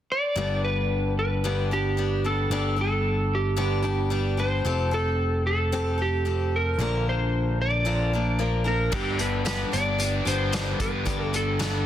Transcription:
0.12 electric slide guitar D5
0.36 picked electric bass G1, steel-string acoustic guitar G2 D3 G3 B3 D4 G4
0.65 electric slide guitar B4
1.19 electric slide guitar B4
1.44 steel-string acoustic guitar G2 D3 G3 B3 D4 G4
1.71 steel-string acoustic guitar G3 B3 D4 G4, electric slide guitar G4
1.97 steel-string acoustic guitar G3 B3 D4 G4
2.24 steel-string acoustic guitar G3 B3 D4 G4, electric slide guitar A4
2.50 picked electric bass G1, steel-string acoustic guitar G2 D3 G3 B3 D4 G4
2.76 steel-string acoustic guitar G3 B3 D4 G4
2.81 electric slide guitar A4
3.35 electric slide guitar G4
3.56 steel-string acoustic guitar G2 D3 G3 B3 D4 G4
3.82 steel-string acoustic guitar G3 B3 D4 G4
4.10 steel-string acoustic guitar G3 B3 D4 G4
4.37 steel-string acoustic guitar G3 B3 D4 G4, electric slide guitar C5
4.65 picked electric bass F1, steel-string acoustic guitar F3 C4 G4 A4
4.91 steel-string acoustic guitar C4 G4 A4, electric slide guitar A4
5.47 electric slide guitar A4
5.72 steel-string acoustic guitar F3 C4 G4 A4
5.98 steel-string acoustic guitar C4 G4 A4
6.02 electric slide guitar G4
6.25 steel-string acoustic guitar F3 C4 G4 A4
6.56 electric slide guitar A#4
6.78 picked electric bass A#1, steel-string acoustic guitar A#2 D3 F3 A#3 D4 A#4
7.09 electric slide guitar C5
7.62 electric slide guitar D5
7.85 steel-string acoustic guitar A#2 D3 F3 A#3 D4 A#4
8.13 steel-string acoustic guitar F3 A#3 D4 A#4
8.39 steel-string acoustic guitar F3 A#3 D4 A#4
8.64 steel-string acoustic guitar F3 A#3 D4 A#4, electric slide guitar A#4
8.92 picked electric bass G1, steel-string acoustic guitar G2 D3 G3 B3 D4 G4, electric slide guitar G4, kick, crash
9.19 overdriven electric guitar D3, steel-string acoustic guitar G3 B3 D4 G4, electric slide guitar B4, closed hi-hat
9.45 steel-string acoustic guitar G2 D3 G3 B3 D4 G4, electric slide guitar B4, snare, closed hi-hat
9.72 picked electric bass G1, steel-string acoustic guitar G3 B3 D4 G4, electric slide guitar D5, closed hi-hat
9.99 steel-string acoustic guitar G3 B3 D4 G4, closed hi-hat
10.25 picked electric bass G1, steel-string acoustic guitar G3 B3 D4 G4, electric slide guitar C5, closed hi-hat
10.52 steel-string acoustic guitar G2 D3 G3 B3 D4 G4, snare, closed hi-hat
10.80 picked electric bass G1, overdriven electric guitar G3, electric slide guitar B4, kick, closed hi-hat
11.05 picked electric bass G1, steel-string acoustic guitar G2 D3 G3 B3 D4 G4, kick, closed hi-hat
11.24 electric slide guitar A4
11.33 overdriven electric guitar D3, steel-string acoustic guitar G3 B3 D4 G4, electric slide guitar A4, closed hi-hat
11.59 steel-string acoustic guitar G2 D3 G3 B3 D4 G4, snare, closed hi-hat

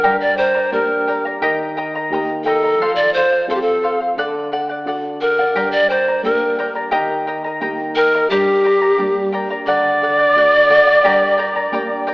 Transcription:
Already playing: pan flute A#4
0.03 nylon-string guitar G2, charango G4 A#4 D5 G5 A#5
0.21 pan flute D5
0.38 charango A#4 D5 G5 A#5, pan flute C5
0.54 charango A#4 D5 A#5
0.72 nylon-string guitar A#3 D4 G4, charango A#4 D5 G5 A#5, pan flute A#4
1.08 charango A#4 D5 G5 A#5
1.25 charango A#4 D5 A#5
1.41 nylon-string guitar D#3, charango G4 A#4 D#5 G5 A#5
1.77 charango A#4 D#5 G5 A#5
1.95 charango A#4 D#5 A#5
2.10 nylon-string guitar A#3 D#4 G4, charango A#4 G5
2.14 charango D#5 A#5
2.44 pan flute A4, charango A#4 D#5 G5 A#5
2.64 charango A#4 D#5 A#5
2.78 nylon-string guitar F3, charango A4 C5 F5
2.96 pan flute D5
3.14 charango A4 C5 F5, pan flute C5
3.33 charango C5 F5
3.47 nylon-string guitar C4 F4 A4, charango A4 C5 F5, pan flute A4
3.55 pan flute G4
3.62 pan flute A4
3.83 charango A4 C5 F5
4.00 charango C5 F5
4.17 nylon-string guitar D3, charango A4 D5 F#5
4.52 charango A4 D5 F#5
4.69 charango D5 F#5
4.85 nylon-string guitar D4 F#4, charango A4 D5 F#5
5.21 charango A4 D5 F#5, pan flute A#4
5.39 charango D5 F#5
5.55 nylon-string guitar G2, charango G4 A#4 D5 G5 A#5
5.72 pan flute D5
5.89 charango A#4 D5 G5 A#5, pan flute C5
6.08 charango A#4 D5 A#5
6.23 nylon-string guitar A#3 D4 G4, pan flute A#4, charango A#4 D5 G5 A#5
6.58 charango A#4 D5 G5 A#5
6.75 charango A#4 D5 A#5
6.91 nylon-string guitar D#3, charango G4 A#4 D#5 G5 A#5
7.27 charango A#4 D#5 G5 A#5
7.44 charango A#4 D#5 A#5
7.60 nylon-string guitar A#3 D#4 G4, charango A#4 D#5 G5 A#5
7.95 pan flute A#4, charango A#4 D#5 G5 A#5
8.14 charango A#4 D#5 A#5
8.30 nylon-string guitar G2, pan flute G4, charango G4 A#4 D5 G5 A#5
8.64 charango A#4 D5 G5 A#5
8.81 charango A#4 D5 A#5
8.97 nylon-string guitar G3 A#3 D4, charango A#4 D5 G5 A#5
9.32 charango A#4 D5 G5 A#5
9.50 charango A#4 D5 A#5
9.66 nylon-string guitar D3, charango A4 D5 F#5, pan flute D5, quena D6
10.02 charango A4 D5 F#5
10.19 charango D5 F#5
10.35 nylon-string guitar A3 D4 F#4, charango A4 D5 F#5
10.69 charango A4 D5 F#5
10.87 charango D5 F#5
11.03 nylon-string guitar G2, charango G4 A#4 D5 G5 A#5
11.38 charango A#4 D5 G5 A#5
11.56 charango A#4 D5 A#5
11.72 nylon-string guitar A#3 D4 G4, charango A#4 D5 G5 A#5
12.07 charango A#4 D5 G5 A#5

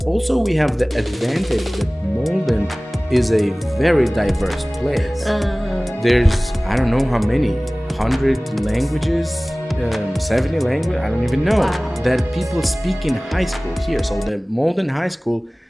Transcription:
0.00 808-style bass B1, vibraphone B4, closed hi-hat
0.23 vibraphone B4
0.46 vibraphone A#4, closed hi-hat
0.68 808-style bass B1, kick, closed hi-hat
0.79 closed hi-hat
0.91 vibraphone G#4, snare, closed hi-hat
0.98 snare
1.06 snare
1.13 808-style bass B2, vibraphone A#4, snare, closed hi-hat
1.21 snare, closed hi-hat
1.28 snare
1.36 808-style bass B1, vibraphone B4, kick, snare, closed hi-hat
1.42 snare, closed hi-hat
1.47 snare, closed hi-hat
1.53 closed hi-hat
1.58 snare, open hi-hat
1.66 snare
1.73 snare
1.81 808-style bass D#2, string section D#3 D#4 F#4 A#4, harp D#3, vibraphone D#5, kick, closed hi-hat
2.04 harp F#3, vibraphone C#5
2.26 harp A#3, closed hi-hat
2.49 808-style bass D#2, kick
2.71 harp D#5, clap, closed hi-hat
2.94 808-style bass D#2, vibraphone D#5, kick, closed hi-hat
3.16 808-style bass F#2, harp F#3, kick, closed hi-hat
3.39 harp A#3, vibraphone A#4, closed hi-hat
3.61 808-style bass C#2, string section C#3 C#4 G#4, harp D#3, vibraphone C#5, closed hi-hat
3.83 harp G#3, vibraphone B4
4.07 harp C#4, vibraphone A#4, closed hi-hat
4.29 808-style bass C#2, kick, closed hi-hat
4.35 closed hi-hat
4.40 closed hi-hat
4.46 closed hi-hat
4.51 vibraphone G#4, harp D#5, clap, closed hi-hat
4.74 vibraphone A#4, closed hi-hat
4.97 808-style bass C#2, harp G#3, vibraphone B4, kick, closed hi-hat
5.19 harp C#4, vibraphone C#5, open hi-hat
5.42 808-style bass E1, string section E3 B3 F#4 G#4, harp F#3, vibraphone E5, kick, closed hi-hat
5.64 harp G#3, vibraphone D#5
5.87 harp B3, vibraphone E5, closed hi-hat
6.10 808-style bass E1, kick
6.32 harp F#4, clap, closed hi-hat
6.55 808-style bass E1, vibraphone E5, kick, closed hi-hat
6.77 808-style bass E1, harp G#3, kick, closed hi-hat
7.00 harp B3, vibraphone G#4, closed hi-hat
7.22 808-style bass B1, harp B2, string section D#4, vibraphone B4, closed hi-hat
7.45 harp D#3, vibraphone B4
7.67 harp F#3, vibraphone A#4, closed hi-hat
7.90 808-style bass B1, kick, closed hi-hat
8.01 closed hi-hat
8.12 harp D#4, vibraphone G#4, clap, closed hi-hat
8.35 808-style bass B2, vibraphone A#4, closed hi-hat
8.46 closed hi-hat
8.58 808-style bass B1, harp D#3, vibraphone B4, kick, closed hi-hat
8.63 closed hi-hat
8.69 closed hi-hat
8.75 closed hi-hat
8.80 harp F#3, open hi-hat
9.03 808-style bass D#2, harp D#3, string section D#3 A#4, vibraphone D#5, kick, closed hi-hat
9.25 harp F#3, vibraphone C#5
9.48 harp A#3, vibraphone D#5, closed hi-hat
9.70 808-style bass D#2, kick
9.93 harp D#5, clap, closed hi-hat
10.15 808-style bass D#2, vibraphone D#5, kick, closed hi-hat
10.38 808-style bass F#2, harp F#3, kick, closed hi-hat
10.61 harp A#3, vibraphone A#4, closed hi-hat
10.83 808-style bass C#2, string section C#3 C#4 G#4, harp D#3, vibraphone C#5, closed hi-hat
11.05 harp G#3, vibraphone B4
11.28 harp C#4, vibraphone A#4, closed hi-hat
11.51 808-style bass C#2, kick, closed hi-hat
11.56 closed hi-hat
11.62 closed hi-hat
11.68 closed hi-hat
11.73 vibraphone G#4, harp D#5, clap, closed hi-hat
11.96 vibraphone A#4, closed hi-hat
12.18 808-style bass C#2, harp G#3, vibraphone B4, kick, closed hi-hat
12.41 harp C#4, vibraphone C#5, open hi-hat
12.64 808-style bass E1, string section E3 B3 F#4, harp F#3, vibraphone E5, kick, closed hi-hat
12.86 harp G#3, vibraphone D#5
13.09 harp B3, vibraphone E5, closed hi-hat
13.31 808-style bass E1, kick
13.54 harp F#4, clap, closed hi-hat
13.76 808-style bass E1, vibraphone E5, kick, closed hi-hat
13.99 808-style bass E1, harp G#3, kick, closed hi-hat
14.22 harp B3, vibraphone G#4, closed hi-hat

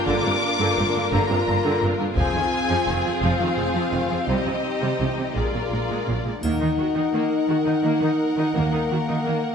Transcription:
Already playing: french horn section A#3 F4, viola section D4, violin section F4 A#4
0.07 double bass section G1, cello section G2, viola section D3, violin section D6
0.25 cello section G2, viola section C3
0.59 cello section G2, viola section D3
0.77 double bass section G1, cello section G2, viola section C3
0.95 cello section G2, viola section D3
1.12 double bass section G1, cello section G2, viola section D3, violin section A#5
1.30 cello section G2, viola section C3
1.47 double bass section G1, cello section G2, viola section D3
1.64 cello section G2, viola section D3
1.82 double bass section G1, cello section G2, viola section C3
2.00 cello section G2, viola section D3
2.16 double bass section F1, cello section F2, viola section F3 C4, french horn section C4 F4, violin section F4 G#4 G#5, taiko
2.34 cello section F2, viola section D#3
2.69 cello section F2, viola section F3
2.86 double bass section F1, cello section F2, viola section D#3
3.04 cello section F2, viola section F3
3.22 double bass section F1, cello section F2, viola section F3, violin section F5
3.39 cello section F2, viola section D#3
3.57 double bass section F1, cello section F2, viola section F3
3.74 cello section F2, viola section F3
3.92 double bass section F1, cello section F2, viola section D#3
4.11 cello section F2, viola section F3
4.28 double bass section C2, cello section C3, viola section G3, violin section D#4 G4 D#5, french horn section G4
4.46 cello section C3, viola section F3
4.81 cello section C3, viola section G3
4.99 double bass section C2, cello section C3, viola section F3
5.17 cello section C3, viola section G3
5.35 double bass section A#1, cello section A#2, viola section G#3 F4, french horn section A#3 D4 G#4, violin section F4 A#4 D5
5.53 cello section A#2, viola section F#3
5.71 double bass section A#1, cello section A#2, viola section G#3
5.89 cello section A#2, viola section G#3
6.07 double bass section A#1, cello section A#2, viola section F#3
6.25 cello section A#2, viola section G#3
6.43 double bass section D#2, cello section D#3, viola section A#3, french horn section D#4, violin section A#4 F#5, triangle
6.60 cello section D#3, viola section D#4
6.78 cello section D#3, viola section F#4
6.95 cello section D#3, viola section D#4
7.13 cello section D#3, viola section A#3
7.49 cello section D#3, viola section F#4
7.66 cello section D#3, viola section D#4
7.83 cello section D#3, viola section A#3
8.01 cello section D#3, viola section D#4
8.37 cello section D#3, viola section D#4
8.54 double bass section D#2, cello section D#3, french horn section A#3, viola section A#3
8.72 cello section D#3, viola section D#4
8.91 cello section D#3, viola section F#4
9.08 cello section D#3, viola section D#4
9.26 cello section D#3, viola section A#3

